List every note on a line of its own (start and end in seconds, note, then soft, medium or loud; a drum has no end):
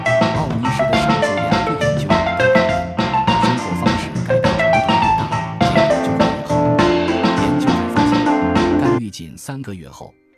0.05 0.20 E3 soft
0.05 0.21 A3 medium
0.05 0.21 C#4 medium
0.05 0.19 G4 medium
0.05 0.23 E5 loud
0.05 low conga medium
0.05 maracas loud
0.21 0.56 A1 medium
0.21 0.39 A3 soft
0.21 0.39 C#4 soft
0.21 0.38 G4 medium
0.21 snare medium
0.21 low agogo medium
0.35 kick medium
0.35 maracas medium
0.50 high conga medium
0.63 0.88 C#2 medium
0.63 0.82 E3 medium
0.63 0.83 C#4 medium
0.63 0.83 G4 medium
0.63 low conga medium
0.63 low agogo medium
0.63 maracas loud
0.79 0.93 E5 medium
0.79 maracas soft
0.93 1.17 D2 medium
0.93 1.11 F3 medium
0.93 1.11 A3 medium
0.93 1.12 D4 medium
0.93 1.12 F4 medium
0.93 1.08 F5 loud
0.93 kick medium
0.93 snare medium
0.93 maracas medium
1.08 1.22 A4 medium
1.08 snare medium
1.08 low agogo medium
1.22 1.38 A3 medium
1.22 1.38 D4 medium
1.22 1.35 F4 medium
1.22 1.37 D5 loud
1.22 maracas loud
1.36 1.62 A1 loud
1.36 1.56 A3 soft
1.36 1.55 D4 soft
1.36 1.54 F4 medium
1.36 1.50 F5 medium
1.36 maracas soft
1.51 1.66 F5 medium
1.51 kick medium
1.51 snare medium
1.51 low agogo medium
1.51 maracas medium
1.67 1.80 A4 medium
1.67 high conga medium
1.81 2.05 D2 medium
1.81 1.96 D5 medium
1.81 low conga medium
1.81 maracas medium
1.97 high conga medium
1.97 maracas soft
2.09 2.34 F2 medium
2.09 2.25 F3 medium
2.09 2.25 A3 medium
2.09 2.26 C4 medium
2.09 2.24 F4 medium
2.09 2.25 E5 medium
2.09 kick medium
2.09 snare medium
2.09 low agogo medium
2.09 maracas medium
2.26 2.38 A3 medium
2.26 2.39 C4 medium
2.26 2.40 F4 medium
2.26 2.40 F5 medium
2.38 2.54 F3 medium
2.38 2.54 A3 medium
2.38 2.55 C4 medium
2.38 2.53 F4 medium
2.38 2.54 C5 loud
2.38 low conga medium
2.38 maracas medium
2.55 2.91 F2 medium
2.55 2.73 A3 soft
2.55 2.73 C4 medium
2.55 2.72 F4 medium
2.55 2.68 E5 medium
2.55 snare medium
2.55 low agogo medium
2.69 3.10 F5 medium
2.69 kick medium
2.69 maracas medium
2.97 3.22 C2 medium
2.97 3.16 F3 medium
2.97 3.16 A3 medium
2.97 3.17 C4 medium
2.97 3.17 F4 medium
2.97 snare medium
2.97 low conga medium
2.97 low agogo medium
3.13 3.27 A5 medium
3.13 maracas soft
3.27 3.51 A#1 medium
3.27 3.46 A#3 medium
3.27 3.46 D4 medium
3.27 3.46 F4 medium
3.27 4.11 A#5 loud
3.27 muted clean electric guitar stroke medium
3.27 kick medium
3.27 snare medium
3.27 maracas medium
3.42 snare medium
3.42 low agogo medium
3.56 3.71 F3 medium
3.56 3.71 D4 medium
3.56 3.70 F4 medium
3.56 maracas loud
3.71 3.95 F2 medium
3.71 3.90 A#3 soft
3.71 3.89 D4 medium
3.71 3.88 F4 medium
3.71 maracas soft
3.86 kick medium
3.86 snare medium
3.86 low agogo medium
3.86 maracas medium
4.02 high conga medium
4.15 4.39 A#1 loud
4.15 low conga medium
4.15 maracas medium
4.30 4.44 C5 medium
4.30 high conga medium
4.30 maracas soft
4.44 4.68 A1 medium
4.44 4.60 E3 medium
4.44 4.60 A3 medium
4.44 4.60 C#4 medium
4.44 4.58 G4 medium
4.44 4.59 C#5 medium
4.44 kick loud
4.44 snare medium
4.44 low agogo medium
4.44 maracas medium
4.59 4.73 A3 soft
4.59 4.74 C#4 medium
4.59 4.73 G4 medium
4.59 4.73 E5 loud
4.73 4.89 E3 medium
4.73 4.89 A3 medium
4.73 4.88 C#4 medium
4.73 4.87 G4 medium
4.73 4.88 G5 loud
4.73 high conga medium
4.73 low conga medium
4.73 maracas medium
4.88 5.24 A1 medium
4.88 5.07 A3 medium
4.88 5.06 C#4 medium
4.88 5.06 G4 medium
4.88 5.02 A#5 loud
4.88 snare medium
4.88 low agogo medium
5.02 5.20 A5 loud
5.02 kick medium
5.02 maracas medium
5.17 snare soft
5.17 high conga medium
5.31 5.56 A1 medium
5.31 5.50 E3 medium
5.31 5.50 A3 medium
5.31 5.51 C#4 medium
5.31 5.51 G4 medium
5.31 low conga medium
5.31 low agogo medium
5.31 maracas loud
5.61 5.85 D2 medium
5.61 5.79 F3 medium
5.61 5.80 A3 medium
5.61 5.80 D4 medium
5.61 5.81 F4 medium
5.61 5.76 F5 medium
5.61 kick medium
5.61 snare medium
5.61 high conga medium
5.61 low conga medium
5.61 maracas medium
5.75 5.90 E5 loud
5.75 snare medium
5.75 low agogo medium
5.90 6.06 F3 medium
5.90 6.18 A3 medium
5.90 6.07 A3 medium
5.90 6.18 C4 medium
5.90 6.07 D4 medium
5.90 6.05 D5 medium
5.90 maracas loud
6.06 6.30 A1 loud
6.06 6.25 A3 medium
6.06 6.24 D4 medium
6.06 muted clean electric guitar stroke medium
6.06 high conga medium
6.06 maracas soft
6.19 6.28 A3 medium
6.19 6.27 C4 medium
6.19 6.62 D5 medium
6.19 kick medium
6.19 snare medium
6.19 high conga medium
6.19 low agogo medium
6.19 maracas medium
6.36 high conga medium
6.49 6.74 E2 loud
6.49 7.05 A3 medium
6.49 7.04 D4 medium
6.49 low conga medium
6.49 maracas loud
6.65 low conga medium
6.78 7.16 F2 medium
6.78 6.97 A3 medium
6.78 6.98 C4 medium
6.78 7.07 F4 medium
6.78 6.98 F4 medium
6.78 kick medium
6.78 snare medium
6.78 crash medium
6.78 low agogo medium
6.78 maracas loud
7.07 7.58 A3 medium
7.07 7.61 C4 medium
7.07 7.36 E4 medium
7.07 maracas medium
7.23 7.60 F3 medium
7.23 7.42 C4 soft
7.23 7.41 F4 medium
7.23 snare medium
7.23 low agogo medium
7.36 7.66 D4 medium
7.36 kick medium
7.36 maracas loud
7.62 7.68 C4 medium
7.67 7.80 F2 medium
7.67 8.23 F3 medium
7.67 7.85 A3 medium
7.67 8.27 A#3 medium
7.67 7.95 C4 medium
7.67 7.86 C4 medium
7.67 7.87 F4 medium
7.67 snare medium
7.67 low agogo medium
7.67 maracas medium
7.96 8.21 A#1 medium
7.96 8.15 F3 medium
7.96 8.15 A#3 medium
7.96 8.25 D4 medium
7.96 8.15 D4 medium
7.96 8.16 F4 medium
7.96 kick medium
7.96 snare medium
7.96 maracas loud
8.12 snare medium
8.12 low agogo medium
8.25 8.41 F3 medium
8.25 8.97 A3 medium
8.25 8.42 A#3 medium
8.25 8.99 C4 medium
8.25 8.41 D4 medium
8.25 8.42 D4 medium
8.25 8.40 F4 medium
8.25 maracas medium
8.42 8.77 F2 medium
8.42 8.61 A#3 soft
8.42 8.60 D4 soft
8.42 8.59 F4 medium
8.55 8.71 F4 medium
8.55 kick medium
8.55 snare medium
8.55 low agogo medium
8.55 maracas medium
8.71 8.85 D4 medium
8.85 8.99 A#1 medium
8.85 8.99 F3 soft
8.85 8.99 A#3 medium
8.85 8.99 D4 medium
8.85 8.99 F4 medium
8.85 maracas medium
8.89 8.99 F4 medium